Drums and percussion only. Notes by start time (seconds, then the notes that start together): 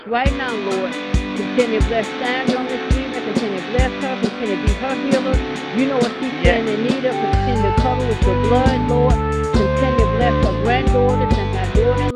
0.26 kick, closed hi-hat
0.48 closed hi-hat
0.70 cross-stick, closed hi-hat
0.92 closed hi-hat
1.14 kick, closed hi-hat
1.36 closed hi-hat
1.58 cross-stick, closed hi-hat
1.80 kick, closed hi-hat
2.03 closed hi-hat
2.25 closed hi-hat
2.47 snare, closed hi-hat
2.69 closed hi-hat
2.91 kick, closed hi-hat
3.13 closed hi-hat
3.35 snare, closed hi-hat
3.57 closed hi-hat
3.78 kick, closed hi-hat
4.01 closed hi-hat
4.23 snare, closed hi-hat
4.46 closed hi-hat
4.67 kick, closed hi-hat
4.89 closed hi-hat
5.11 snare, closed hi-hat
5.33 kick, closed hi-hat
5.56 closed hi-hat
5.78 closed hi-hat
6.00 snare, closed hi-hat
6.22 closed hi-hat
6.45 kick, closed hi-hat
6.67 closed hi-hat
6.88 snare, closed hi-hat
7.12 closed hi-hat
7.33 kick, crash
7.55 closed hi-hat
7.77 kick, snare, closed hi-hat
8.00 closed hi-hat
8.11 closed hi-hat
8.22 kick, closed hi-hat
8.44 closed hi-hat
8.55 closed hi-hat
8.66 kick, snare, closed hi-hat
8.88 closed hi-hat
9.10 kick, closed hi-hat
9.32 closed hi-hat
9.43 closed hi-hat
9.54 kick, snare, closed hi-hat
9.76 closed hi-hat
9.98 kick, closed hi-hat
10.21 closed hi-hat
10.43 kick, snare, closed hi-hat
10.65 snare, closed hi-hat
10.87 kick, closed hi-hat
11.09 closed hi-hat
11.31 kick, snare, closed hi-hat
11.53 closed hi-hat
11.63 closed hi-hat
11.75 kick, closed hi-hat
11.97 closed hi-hat